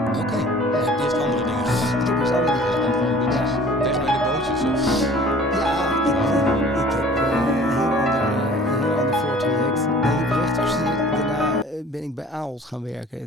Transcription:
0.06 G#1
0.19 B3
0.33 D#4
0.46 G#4
0.60 B4
0.74 D#5
0.87 G#5
1.00 B4
1.13 D#4
1.27 B3
1.41 D#2
1.54 B3
1.67 B1
1.81 B3
1.94 D#4
2.07 G#4
2.21 B4
2.34 D#5
2.47 G#5
2.60 B4
2.74 D#4
2.87 B3
3.00 B2
3.13 B3
3.27 C2
3.40 D#4
3.54 F#4
3.67 G#4
3.81 D#5
3.94 F#5
4.08 G#5
4.21 D#5
4.34 F#4
4.47 D#4
4.61 C3
4.74 D#4
4.86 C#2
5.00 C#4
5.13 E4
5.26 G#4
5.39 C#5
5.52 E5
5.65 G#5
5.79 C#5
5.91 E4
6.05 C#4
6.19 G#2
6.33 C#4
6.46 C#2
6.60 C#4
6.74 E4
6.88 A#4
7.02 C#5
7.17 E5
7.31 D#2
7.46 C#4
7.61 E4
7.76 G4
7.91 C#5
8.06 E5
8.21 G#2
8.36 B3
8.51 D#4
8.66 G#4
8.82 B4
8.97 D#5
9.13 G#5
9.28 B4
9.43 D#4
9.58 B3
9.73 D#3
9.89 B3
10.03 B1 G#5
10.31 D#4 D#6
10.58 D#4 G#4
10.72 G#3
10.86 G#5
10.99 D#4
11.12 G#3 F#5
11.40 D#4 D#6
11.54 G#3

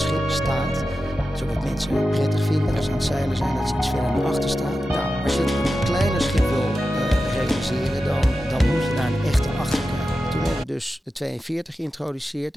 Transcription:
Already playing: G1 G2 C#4 D#4 G4 A#4 C#5 D#5 G5 C#6
0.44 F1
0.81 F1
1.18 F#1
1.56 G1
1.90 G#1 G#2 C4 D#4 F#4 G#4 F#5 C6
1.94 G#4 D#5
2.67 F#1
3.04 F#1
3.41 B1 A#5
3.60 G#5
3.78 C2 F#5
3.98 D#5
4.15 C#2 C#3 C#4 F#4 A#4 C#5 C#6
4.90 B1 D#5
5.25 C#2 C#3 G#3 B3 C#4 D#4 F4 G#4 B4 C#5 F5 G#5, snare
5.34 F4
5.47 snare
5.64 F#1, snare
5.82 mid tom
6.01 G1, floor tom
6.21 snare
6.35 G#1 G#2 G#3 B3 D#4 C#5 F#5 D#6, kick, ride
6.39 F#4 B4
6.75 F#4 B4 D#5, ride
7.11 F#1, kick, ride
7.49 F#1 F#4 C#5, snare, clap, ride
7.85 F#1, ride
8.23 G1, kick, ride
8.57 G#1 G#2 G#3 B3 C#4 B4 F5 C#6, kick, ride
8.62 F4 A#4
8.70 B4
8.97 ride
9.34 F1 G#4, kick, ride
9.71 F1 B3 F4 G#4, snare, clap, ride
10.08 E1, ride
10.45 F1, ride

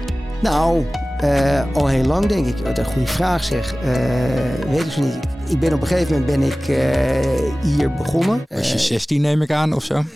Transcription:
Already playing: E3 F#3 G#3 B3 D#4 G#4 B4
0.08 E1 F#4, kick, closed hi-hat
0.33 G#4
0.52 D#5, closed hi-hat
0.94 B1 F#5, kick
1.20 cross-stick
1.37 D3 E3 F#3 G#3 F#4 B4, clap, closed hi-hat
1.80 E1 E5, kick, closed hi-hat
2.05 E1, kick
2.22 A1 A2 C#3 G#3 B3 C#4 E4 G#4 C#5, kick, closed hi-hat
2.65 B3 E5
2.91 C#4
3.08 G#3 C#4 E4 D#5, clap, closed hi-hat
3.51 E4 C#5, closed hi-hat
3.94 G#3 B3 C#4 E5, closed hi-hat
4.37 C#5 D#5
4.62 cross-stick
4.67 F#5
4.80 G#3 C#4 E4, clap, closed hi-hat
4.90 G#5
5.23 C#2 C#3 B3 C#4 G#4, kick, closed hi-hat
5.66 C#3 D#3 E3 B3 D#4 C#5, closed hi-hat
6.09 B3
6.34 E2
6.45 C5
6.51 E3 B3 D#4 C#5, clap, closed hi-hat
6.94 C#2 D#4 F#4 B4, kick, closed hi-hat
7.09 closed hi-hat
7.23 closed hi-hat
7.38 closed hi-hat
7.79 C#3 E3 B3 D#4 F#5, kick
8.05 cross-stick
8.23 E3 B3 D#4, clap, closed hi-hat

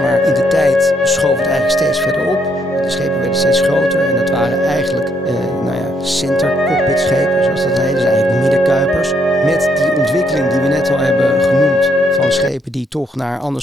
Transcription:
Already playing: F#2 C#3 C#5
0.37 C#5
1.39 D#5
2.71 C#5
6.25 C#5
6.42 D#5
6.57 D#5
6.67 F#5
6.79 C#5
6.90 D#5
7.04 C#5
7.92 C#5
8.89 D#5
10.34 C#5
11.60 F#2 C#3
12.22 C#5

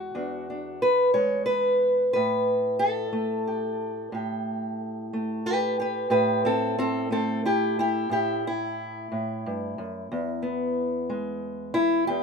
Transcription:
Already playing: E2 G#3 F#4
0.15 E2 D4
0.50 D4
0.82 B4
1.14 G#3 C#5
1.46 B4
2.13 A2 B4
2.79 A4
3.13 A3
3.47 G4
4.12 A2 G4
5.13 A3
5.46 G4 B4
5.80 G4 B4
6.10 A2 G4 B4
6.45 C4 A4
6.79 C4 A4
7.11 A3 C4 A4
7.45 E4 G4
7.79 E4 G4
8.09 A2 E4 G4
8.47 E4
9.12 A2
9.46 G2
9.78 F#2
10.12 E2
10.42 B3
11.10 G#3
11.74 E4
12.07 E2 G4

